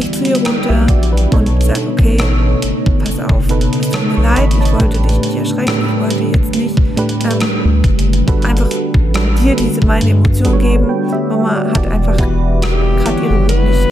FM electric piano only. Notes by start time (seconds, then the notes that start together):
Already playing: E3 B3 F#4 G4 D5
0.46 B4 G5
0.69 G4 E5
0.90 F#4 D5
1.13 D4 B4
1.31 B2 B3 D#4 A4 C#5
2.18 B2 B3 D#4 A4 C#5
3.49 B2 B3 D#4 A4 B4
3.94 C#5 A5
4.17 C#6
4.37 D#5 B5
4.61 C#5 A5
4.79 A2 A3 D4 G4 B4
5.66 A2 A3 D4 G4 B4
6.96 A2 A3 D4 G4 B4
8.27 G3 D4 F#4 A4 B4
9.14 G3 D4 F#4 A4 B4
10.45 G3 D4 F#4 A4 B4
10.53 C#5
10.89 B4 G5
11.13 G4 E5
11.56 F#4 D5
11.75 E3 B3 F#4 G4 D5
12.18 E3 B3 F#4 G4 B4
13.05 E3 B3 G4 C#5 F#5